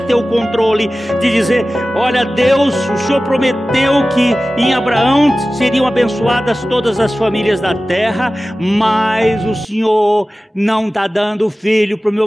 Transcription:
Already playing: F2 C#5
0.08 G#3 C#4
0.41 F5
0.77 G#3 C#4
1.09 F2 C#5
1.44 G#3 B3 C#4
1.75 B4
2.09 G#3 B3 C#4
2.41 F#2 C#5
2.73 F#3 A3 C#4 B4
2.89 G#4
3.04 A4
3.37 F#3 A3 C#4
3.69 D2 B4
3.84 C#5
4.00 F#3 B3 F#4 D5
4.32 E5
4.63 F#3 B3 F#4 F#5
4.92 C#2
4.96 G#5
5.14 A5
5.29 F3 G#3 G#4 G#5
5.60 C#5
5.95 F3 G#3 G#4
6.22 D2
6.28 B4
6.62 F#3 B3 F#4
6.96 C#2 G#4
7.33 F3 B3 C#4
7.65 F#2 F#4
8.09 F#3 A3 C#4
8.84 F#3 A3 C#4
9.22 A0 A1 F#5

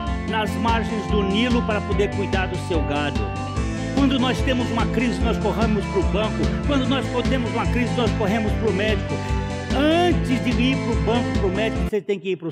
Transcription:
Already playing: F3 D4 F4
0.06 F2 A3 C4 F4, kick, open hi-hat
0.27 F3 A3 C4 F4, closed hi-hat
0.47 F2 A3 C4 F4, open hi-hat
0.67 F2 F3 A3 C4 F4, kick, snare, closed hi-hat
0.88 F2 A3 C4 F4, open hi-hat
1.09 F2 F3 A3 C4 F4, kick, closed hi-hat
1.29 F2 C4 F4, open hi-hat
1.33 A3
1.50 F2 F3 A3 C4 F4, kick, snare, closed hi-hat
1.71 F2 A3 C4 F4, open hi-hat
1.92 G1 G2 D3 G3 B3 D4, kick, closed hi-hat
2.12 G1 G3 B3 D4, open hi-hat
2.33 G1 D3 G3 B3 D4, kick, snare, closed hi-hat
2.53 G1 G3 B3 D4, open hi-hat
2.73 G1 G2 D3 G3 B3 D4 G4, kick, closed hi-hat
2.94 F1 G3 B3 D4, open hi-hat
3.13 G1 D3 G3 B3 D4 G4, kick, snare, closed hi-hat
3.34 G1 G3 B3 C4 D4, open hi-hat
3.47 D4
3.55 A1 A2 E3 A3 C4 E4 A4 C5 A5, kick, open hi-hat, crash
3.75 A1 A3 C4 E4, open hi-hat
3.97 A1 A2 E3 A3 C4 E4, kick, snare, open hi-hat
4.17 A1 A3 C4 D4 E4, open hi-hat
4.29 E4
4.38 A1 E3 A3 C4 E4, kick, open hi-hat
4.58 G1 A3 C4 E4, open hi-hat
4.79 A1 A2 E3 A3 C4 E4, kick, snare, open hi-hat
5.00 C2 A3 C4 E4, open hi-hat
5.21 D2 D3 F3 A3 E4 D5 E5, kick, open hi-hat
5.41 D2 F3 A3 E4, open hi-hat
5.61 D2 D3 F3 A3 E4, kick, snare, open hi-hat
5.81 D2 F3 A3 E4, open hi-hat
6.02 D2 D3 F3 A3 E4, kick, open hi-hat
6.22 C2 F3 A3 E4, open hi-hat
6.43 D2 D3 F3 A3 E4, kick, snare, open hi-hat
6.63 A1 E3 A3 C4 E4 A4 C5 C6, kick, open hi-hat
6.84 A2 E3 A3 C4 E4, open hi-hat
7.03 A1 A3 C4 E4, open hi-hat
7.25 A1 A2 E3 A3 C4 E4, kick, snare, open hi-hat
7.44 A1 A3 C4 E4, open hi-hat
7.63 A1 E3 A3 C4 E4, kick, open hi-hat
7.85 A1 A3 C4 E4, open hi-hat
8.06 A1 A2 E3 A3 C4 E4, kick, snare, open hi-hat
8.26 F1 A3 C4 E4, open hi-hat
8.44 G1 G2 D3 G3 B3 D4 G4 B4 D5 B5, kick, open hi-hat
8.67 G1 G3 A3 B3 D4, open hi-hat
8.78 B3
8.87 G1 G2 D3 G3 B3 D4, kick, snare, open hi-hat
9.08 G1 G3 B3 D4, open hi-hat
9.28 G1 D3 G3 B3 D4, kick, open hi-hat
9.49 F1 G3 B3 D4, open hi-hat
9.70 G1 G2 D3 G3 B3 D4, kick, snare, open hi-hat
9.90 G1 G3 B3 D4, open hi-hat
10.10 A1 A2 E3 A3 C4 E4 A4 C5 E5 C6, kick, open hi-hat
10.31 A1 A3 C4 E4, open hi-hat
10.51 A1 A2 E3 A3 C4 E4, kick, snare, open hi-hat
10.72 A1 A3 C4 E4, open hi-hat
10.92 A1 E3 A3 C4 E4, kick, open hi-hat
11.14 G1 A3 C4 E4, open hi-hat
11.34 A1 A2 E3 A3 C4 E4, kick, snare, open hi-hat
11.54 C2 A3 C4 E4, open hi-hat
11.75 D2 D3 F3 A3 E4 D5 A5, kick, open hi-hat

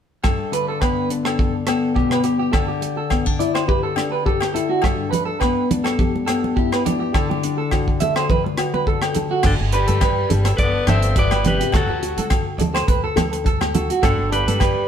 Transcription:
0.23 G2 A4, kick, cross-stick, low agogo
0.52 D3 B4, closed hi-hat
0.68 A4
0.81 B3 B4, kick, cross-stick, low agogo
1.10 D4, closed hi-hat
1.25 A4, cross-stick, low agogo
1.39 muted nylon-string guitar stroke, kick
1.67 B3 A4, cross-stick, closed hi-hat, low agogo
1.95 B2 G4, kick
2.11 B4, cross-stick, low agogo
2.24 G4, closed hi-hat
2.40 G4
2.53 D3 A4, kick, cross-stick, low agogo
2.68 G4
2.81 muted nylon-string guitar stroke, closed hi-hat
2.97 A4
3.10 B3, kick, cross-stick, low agogo
3.26 D4, kick
3.39 E4 D5, closed hi-hat
3.54 C5, cross-stick, low agogo
3.68 G4 B4, kick
3.83 A4
3.96 D4, cross-stick, closed hi-hat, low agogo
4.12 B4
4.26 G4 A4, kick
4.41 G4, cross-stick, low agogo
4.54 E4 A4, closed hi-hat
4.70 F#4
4.82 G2 A4, kick, cross-stick, low agogo
5.11 B4, muted nylon-string guitar stroke, closed hi-hat, low conga
5.25 A4
5.40 B3 B4, kick, cross-stick, low agogo
5.71 D4, closed hi-hat, high conga, low conga
5.84 A4, cross-stick, low agogo
5.99 G4, kick, low conga
6.16 high conga
6.26 B3 A4, cross-stick, closed hi-hat, low agogo
6.44 high conga
6.56 E4 G4, kick
6.72 B4, cross-stick, low agogo
6.86 D4 G4, closed hi-hat, high conga, low conga
7.00 G4
7.14 D3 A4, kick, cross-stick, low agogo
7.30 G4, high conga
7.43 D4, closed hi-hat
7.58 A4
7.71 F#4, kick, cross-stick, low agogo
7.88 kick
8.00 A4 E5, closed hi-hat, high conga, low conga
8.16 C5, cross-stick, low agogo
8.30 B4, kick, low conga
8.44 muted clean electric guitar stroke, high conga
8.58 F#4, cross-stick, closed hi-hat, low agogo
8.74 B4, high conga
8.87 A4, kick
9.02 G4, cross-stick, low agogo
9.15 A4, muted clean electric guitar stroke, closed hi-hat, low conga
9.31 F#4
9.43 G1 G2 D3 D4 A4, muted clean electric guitar stroke, kick, cross-stick, crash, low agogo
9.60 G1
9.72 G3 D4 G4 B4, closed hi-hat
9.88 G2 A4, closed hi-hat, high conga
10.01 D3 B4, kick, cross-stick, closed hi-hat, low agogo
10.30 G1 A4, closed hi-hat, high conga, low conga
10.45 A4, cross-stick, closed hi-hat, low agogo
10.57 G1 D3 B4 D5, kick, closed hi-hat
10.61 B3
10.87 G1 C4 D4 A4 C5 E5, cross-stick, closed hi-hat, high conga, low conga, low agogo
11.03 closed hi-hat
11.16 B3 G4 B4 D5, kick, closed hi-hat
11.31 B4, cross-stick, high conga, low agogo
11.44 C3 G3 G4 B4, closed hi-hat, high conga, low conga
11.61 G4, closed hi-hat
11.72 D2 D3 F#4 A4, kick, cross-stick, closed hi-hat, low agogo
11.77 F#3 A4
11.87 D2 G4
12.03 F#4, closed hi-hat
12.16 D3 A4, closed hi-hat, high conga
12.30 D4, kick, cross-stick, closed hi-hat, low agogo
12.58 D2 A4, muted clean electric guitar stroke, closed hi-hat, high conga, low conga
12.74 C5, cross-stick, closed hi-hat, low agogo
12.88 D2 A2 B4, kick, closed hi-hat
13.04 A4
13.16 D2 A4, cross-stick, closed hi-hat, high conga, low conga, low agogo
13.33 muted clean electric guitar stroke, closed hi-hat
13.44 D4 A4, kick, closed hi-hat
13.61 G4, cross-stick, high conga, low agogo
13.75 F#4 A4, closed hi-hat, high conga, low conga
13.90 F#4, closed hi-hat
14.02 G1 G2 D3 D4 A4, kick, cross-stick, closed hi-hat, low agogo
14.18 G1
14.32 G3 D4 G4 B4, closed hi-hat
14.46 G2 A4, closed hi-hat, high conga
14.60 D3 B4, kick, cross-stick, closed hi-hat, low agogo

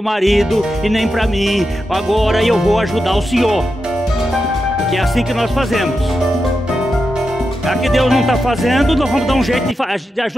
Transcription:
0.27 D#2, kick, closed hi-hat
0.40 D#4 G4 A#4
0.50 D#3, cross-stick, closed hi-hat
0.63 D#4 G4 A#4, closed hi-hat
0.74 kick, closed hi-hat
0.98 D#2 D#4 G4 A#4, closed hi-hat
1.10 closed hi-hat
1.22 D#2, kick, closed hi-hat
1.46 D#2 D#4 G4 C5, cross-stick, closed hi-hat
1.58 D#4 G4 A#4, closed hi-hat
1.70 kick, closed hi-hat
1.83 D#2
1.94 D#4 G4 C5, closed hi-hat
2.06 closed hi-hat
2.17 F2, kick, closed hi-hat
2.29 F4 A4 C5
2.40 F3, cross-stick, closed hi-hat
2.52 F4 A4 C5, closed hi-hat
2.64 kick, closed hi-hat
2.88 F2 F4 A4 D5, closed hi-hat
3.00 closed hi-hat
3.12 F2, kick, closed hi-hat
3.36 F2 F4 A4 D#5, cross-stick, closed hi-hat
3.48 F4 A4 C5, closed hi-hat
3.60 kick, closed hi-hat
3.72 F2
3.84 F4 A4 D5, closed hi-hat
3.96 closed hi-hat
4.07 D#2 D#5, kick, crash
4.19 D#4 G4 A#4, cross-stick
4.30 D#4 G4 C5 G5, closed hi-hat
4.41 G5, closed hi-hat, high conga
4.49 G5
4.54 G5, kick, cross-stick, closed hi-hat
4.63 G5
4.71 G5
4.78 A#2 D#4 G4 A#4 G5, closed hi-hat, low conga
4.85 G5
4.91 closed hi-hat
5.03 F5, kick, closed hi-hat
5.26 D#4 G4 A#4, closed hi-hat
5.38 D#4 G4 C5, closed hi-hat
5.50 kick, closed hi-hat, high conga
5.63 cross-stick
5.72 D#4 G4 A#4 D#5, closed hi-hat, low conga
5.85 C3, closed hi-hat, high conga
5.97 F2, kick, closed hi-hat
6.08 F4 A4 C5, cross-stick
6.20 F4 A4 D5 D#5, closed hi-hat
6.33 closed hi-hat, high conga
6.44 C5, kick, cross-stick, closed hi-hat
6.67 C3 F4 A4 C5 D#5, closed hi-hat, high conga, low conga
6.81 closed hi-hat
6.92 F5, kick, closed hi-hat
7.15 F4 A4 D#5, closed hi-hat
7.27 F4 A4 C5, closed hi-hat
7.39 kick, closed hi-hat, high conga
7.51 cross-stick
7.63 F4 A4 D#5, closed hi-hat, low conga
7.74 F2, closed hi-hat, high conga
7.86 A#2 D5, kick, closed hi-hat
7.98 D4 F4 A#4, cross-stick
8.10 D4 F4 C5 G5, closed hi-hat
8.22 closed hi-hat, high conga
8.34 kick, cross-stick, closed hi-hat
8.58 F2 D4 F4 A#4, closed hi-hat, high conga, low conga
8.70 closed hi-hat
8.82 F5, kick, closed hi-hat
9.05 D4 F4 A#4, closed hi-hat
9.16 D4 F4 A#4, closed hi-hat
9.29 kick, closed hi-hat, high conga
9.41 cross-stick
9.52 D4 F4 A#4 D#5, closed hi-hat, low conga
9.65 A#2, closed hi-hat, high conga

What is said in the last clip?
marido e nem para mim, agora eu vou ajudar o Senhor, porque é assim que nós fazemos. É que Deus não está fazendo, nós vamos dar um jeito de